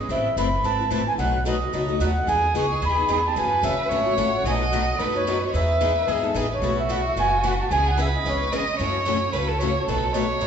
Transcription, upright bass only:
0.09 0.31 A1 medium
0.36 0.59 F#1 medium
0.64 0.87 G#1 medium
0.91 1.14 A1 medium
1.18 1.62 B1 medium
1.73 1.96 C#2 medium
2.00 2.23 D#2 medium
2.27 2.49 E2 medium
2.54 2.77 C#2 medium
2.82 3.05 D#2 medium
3.09 3.32 E2 medium
3.36 3.58 F#2 medium
3.63 3.86 F#1 medium
3.90 4.13 G#1 medium
4.17 4.40 A1 medium
4.44 4.88 B1 medium
4.99 5.42 F#2 medium
5.54 5.97 E2 medium
6.07 6.31 G#1 medium
6.35 6.58 A1 medium
6.62 7.05 B1 medium
7.16 7.60 F#1 medium
7.70 8.14 C#2 medium
8.25 8.68 G#1 medium
8.79 9.23 F#2 medium
9.33 9.77 C#2 medium
9.88 10.31 B1 medium
10.41 10.46 F#1 medium

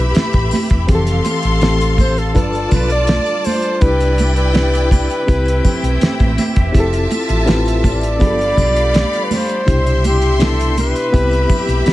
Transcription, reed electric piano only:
0.00 0.79 C4 medium
0.00 0.79 E4 medium
0.00 0.79 G4 medium
0.00 0.79 B4 medium
0.87 1.57 E3 medium
0.87 1.56 C4 medium
0.87 1.57 G4 medium
0.87 0.95 G#4 medium
0.95 1.60 A4 medium
1.62 2.36 E3 medium
1.62 2.35 C4 medium
1.62 2.36 G4 medium
1.62 2.34 A4 medium
2.34 3.72 D4 medium
2.34 3.72 F4 medium
2.34 3.72 A4 medium
2.34 3.73 B4 medium
3.81 4.50 D4 medium
3.81 4.50 E4 medium
3.81 4.50 G4 medium
3.81 4.51 B4 medium
4.54 5.28 D4 medium
4.54 5.26 E4 medium
4.54 5.27 G4 medium
4.54 5.27 B4 medium
5.27 6.65 C4 medium
5.27 6.65 E4 medium
5.27 6.65 G4 medium
5.27 6.65 B4 medium
6.72 7.42 C4 medium
6.72 7.42 E4 medium
6.72 7.42 G4 medium
6.72 6.81 G#4 medium
6.80 7.46 A4 loud
7.46 8.20 C4 medium
7.46 8.20 E4 medium
7.46 8.20 G4 medium
7.46 8.21 B4 medium
8.19 9.57 B3 medium
8.19 9.57 D4 medium
8.19 9.57 F4 medium
8.19 8.27 G#4 medium
8.27 9.61 A4 medium
9.66 10.35 B2 medium
9.66 10.35 D4 medium
9.66 10.35 E4 medium
9.66 10.36 G4 medium
10.39 11.11 B3 medium
10.39 11.13 D4 medium
10.39 11.11 E4 medium
10.39 11.12 G4 medium
11.12 11.92 B3 medium
11.12 11.92 C4 medium
11.12 11.92 E4 medium
11.12 11.92 G4 medium

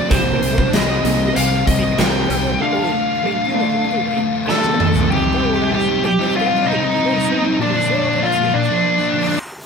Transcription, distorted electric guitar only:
0.10 0.72 C3 medium
0.10 0.72 D#3 medium
0.10 0.73 G3 medium
0.10 0.73 C4 medium
0.10 0.74 G4 loud
0.73 1.03 C3 medium
0.73 1.04 D#3 medium
0.73 1.04 G3 medium
0.73 1.06 C4 medium
0.73 1.05 G4 medium
1.04 1.35 C3 medium
1.04 1.35 D#3 medium
1.04 1.35 G3 medium
1.04 1.36 C4 medium
1.04 1.37 G4 medium
1.36 1.98 C3 loud
1.36 1.99 D#3 loud
1.36 1.99 G3 loud
1.36 2.00 C4 loud
1.36 2.00 G4 loud
1.99 2.28 C3 medium
1.99 2.29 D#3 medium
1.99 2.30 G3 medium
1.99 2.30 C4 medium
1.99 2.31 G4 medium
2.29 2.59 C3 medium
2.29 2.60 D#3 medium
2.29 2.60 G3 medium
2.29 2.60 C4 medium
2.29 2.60 G4 medium
2.61 3.22 D3 medium
2.61 3.23 A3 medium
2.61 3.23 D4 medium
2.61 3.24 F4 medium
3.23 3.53 D3 medium
3.23 3.54 A3 medium
3.23 3.54 D4 medium
3.23 3.55 F4 loud
3.54 3.84 D3 medium
3.54 3.85 A3 medium
3.54 3.85 D4 medium
3.54 3.86 F4 medium
3.85 4.46 D3 loud
3.85 4.47 A3 loud
3.85 4.47 D4 loud
3.85 4.47 F4 loud
4.47 4.77 D3 medium
4.47 4.77 A3 medium
4.47 4.78 D4 medium
4.47 4.79 F4 medium
4.78 5.08 D3 medium
4.78 5.08 A3 medium
4.78 5.09 D4 medium
4.78 5.09 F4 medium
5.09 5.38 C3 loud
5.09 5.39 G3 medium
5.09 5.40 C4 medium
5.09 5.41 D#4 loud
5.39 5.70 C3 medium
5.39 5.71 G3 medium
5.39 5.72 C4 medium
5.39 5.73 D#4 medium
5.71 6.03 C3 medium
5.71 5.88 G3 loud
5.71 5.87 C4 loud
5.71 5.85 D#4 loud
5.86 6.03 G3 medium
5.86 6.03 C4 medium
5.86 6.04 D#4 medium
6.04 muted distorted electric guitar stroke soft
6.19 6.52 G3 medium
6.19 6.50 C4 medium
6.19 6.49 D#4 medium
6.50 6.65 G3 medium
6.50 6.66 C4 medium
6.50 6.66 D#4 medium
6.65 6.96 C3 medium
6.65 6.83 G3 medium
6.65 6.82 C4 medium
6.65 6.79 D#4 loud
6.81 6.97 G3 medium
6.81 6.98 C4 medium
6.81 6.99 D#4 medium
6.97 7.26 C3 loud
6.97 7.14 G3 medium
6.97 7.13 C4 loud
6.97 7.11 D#4 loud
7.12 7.27 G3 medium
7.12 7.28 C4 medium
7.12 7.28 D#4 medium
7.27 7.58 C3 medium
7.27 7.58 G3 medium
7.27 7.58 C4 medium
7.27 7.59 D#4 medium
7.59 8.20 A#2 loud
7.59 7.88 D3 medium
7.59 7.89 F3 loud
7.59 7.91 A#3 loud
7.59 7.91 D4 loud
7.90 8.21 D3 medium
7.90 8.21 F3 medium
7.90 8.23 A#3 medium
7.90 8.23 D4 medium
8.21 8.69 A#2 loud
8.21 8.52 D3 loud
8.21 8.39 F3 loud
8.21 8.38 A#3 loud
8.21 8.36 D4 loud
8.37 8.52 F3 medium
8.37 8.54 A#3 medium
8.37 8.53 D4 medium
8.53 muted distorted electric guitar stroke medium
8.69 9.01 F3 medium
8.69 8.99 A#3 medium
8.69 8.98 D4 medium
8.99 9.14 F3 medium
8.99 9.15 A#3 medium
8.99 9.16 D4 medium
9.14 9.39 D3 medium
9.14 9.32 F3 loud
9.14 9.31 A#3 medium
9.14 9.29 D4 medium
9.30 9.39 F3 medium
9.30 9.39 A#3 medium
9.30 9.39 D4 medium

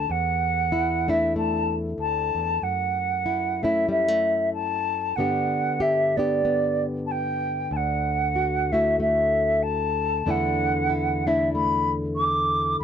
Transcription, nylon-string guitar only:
0.00 1.07 A3 medium
0.00 0.72 E4 soft
0.10 1.97 E2 medium
0.72 1.09 E4 medium
1.08 1.36 A3 soft
1.08 2.59 D4 soft
1.08 3.25 E4 medium
1.36 2.60 A3 medium
1.98 2.34 D2 medium
2.35 2.62 E2 soft
2.62 5.14 F#2 medium
3.26 3.63 E4 medium
3.63 3.88 A3 soft
3.63 5.14 C#4 soft
3.63 5.18 E4 medium
3.89 4.08 G3 soft
4.08 5.17 A3 soft
5.17 7.68 G2 medium
5.17 10.25 D3 soft
5.17 6.16 B3 soft
5.17 6.18 D4 soft
5.17 5.79 G4 soft
5.80 6.17 G4 medium
6.17 6.44 B3 soft
6.17 8.73 D4 soft
6.17 7.69 G4 soft
6.45 7.69 B3 medium
7.71 10.25 D2 medium
8.36 8.72 F#4 medium
8.73 8.99 A3 soft
8.73 10.27 E4 soft
8.73 10.24 F#4 soft
9.00 10.27 A3 medium
10.26 12.77 E2 medium
10.26 12.81 D3 soft
10.26 11.26 A3 soft
10.26 11.26 D4 soft
10.26 10.89 E4 soft
10.90 11.27 E4 medium
11.27 11.54 A3 soft
11.27 12.78 D4 soft
11.27 12.84 E4 medium
11.55 12.84 A3 medium

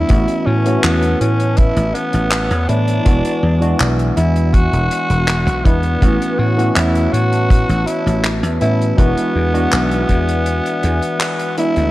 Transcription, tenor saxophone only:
0.00 0.47 E4 loud
0.46 0.83 C#4 medium
0.83 1.18 B3 medium
1.20 1.59 C#4 medium
1.57 1.96 E4 loud
1.94 2.70 B3 loud
2.68 3.90 D4 loud
4.17 4.55 E4 loud
4.54 5.66 F#4 loud
5.65 6.40 B3 loud
6.39 6.69 F#4 medium
6.69 6.77 F#4 medium
6.76 7.14 E4 loud
7.13 7.88 F#4 loud
7.87 8.34 E4 medium
8.61 9.00 E4 loud
8.98 11.58 B3 loud
11.58 11.90 E4 loud

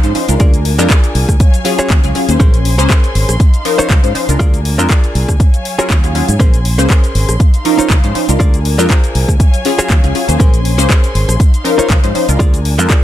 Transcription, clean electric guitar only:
0.15 muted clean electric guitar stroke soft
0.40 0.59 F4 loud
0.40 0.59 G#4 medium
0.40 0.60 A#4 medium
0.40 0.60 D5 loud
0.79 muted clean electric guitar stroke medium
0.90 1.34 F4 medium
0.90 1.34 G#4 medium
0.90 1.34 A#4 medium
0.90 1.35 D5 medium
1.79 1.97 F4 medium
1.79 1.97 F#4 medium
1.79 1.97 G#4 medium
1.79 1.97 C#5 loud
2.15 muted clean electric guitar stroke soft
2.40 2.59 C#4 loud
2.40 2.59 G#4 loud
2.40 2.59 A#4 medium
2.40 2.60 C5 loud
2.78 muted clean electric guitar stroke medium
2.89 3.34 C#4 medium
2.89 3.34 G#4 medium
2.89 3.34 A#4 medium
2.89 3.34 C5 loud
3.78 3.97 D#4 medium
3.78 3.97 F4 medium
3.78 3.97 C5 medium
3.78 3.97 C#5 loud
4.15 muted clean electric guitar stroke soft
4.39 4.59 F4 loud
4.39 4.59 G#4 medium
4.39 4.59 A#4 medium
4.39 4.59 D5 loud
4.78 muted clean electric guitar stroke medium
4.89 5.34 F4 medium
4.89 5.34 G#4 medium
4.89 5.34 A#4 medium
4.89 5.35 D5 medium
5.79 5.97 F4 medium
5.79 5.97 F#4 medium
5.79 5.97 G#4 medium
5.79 5.97 C#5 loud
6.15 muted clean electric guitar stroke soft
6.40 6.59 C#4 loud
6.40 6.59 G#4 loud
6.40 6.59 A#4 medium
6.40 6.59 C5 loud
6.78 muted clean electric guitar stroke medium
6.90 7.34 C#4 loud
6.90 7.34 G#4 medium
6.90 7.35 A#4 medium
6.90 7.35 C5 medium
7.78 7.97 D#4 medium
7.78 7.97 F4 medium
7.78 7.97 C5 medium
7.78 7.97 C#5 medium
8.15 muted clean electric guitar stroke soft
8.40 8.59 F4 loud
8.40 8.59 G#4 medium
8.40 8.59 A#4 loud
8.40 8.60 D5 loud
8.78 muted clean electric guitar stroke medium
8.90 9.34 F4 medium
8.90 9.34 G#4 medium
8.90 9.34 A#4 medium
8.90 9.35 C5 medium
9.79 9.97 F4 medium
9.79 9.97 F#4 medium
9.79 9.97 G#4 medium
9.79 9.97 C#5 loud
9.90 10.37 F5 medium
10.15 muted clean electric guitar stroke soft
10.40 10.59 C#4 loud
10.40 10.59 G#4 medium
10.40 10.59 A#4 loud
10.40 10.59 C5 loud
10.78 muted clean electric guitar stroke medium
10.89 11.34 C#4 medium
10.89 11.34 G#4 medium
10.89 11.34 A#4 medium
10.89 11.34 C5 loud
11.78 11.97 D#4 medium
11.78 11.97 F4 medium
11.78 11.97 C5 medium
11.78 11.97 C#5 medium
12.15 muted clean electric guitar stroke soft
12.39 12.59 F4 loud
12.39 12.59 G#4 loud
12.39 12.59 A#4 medium
12.39 12.59 D5 loud
12.79 muted clean electric guitar stroke medium
12.90 13.03 F4 medium
12.90 13.03 G#4 medium
12.90 13.03 A#4 medium
12.90 13.03 D5 medium

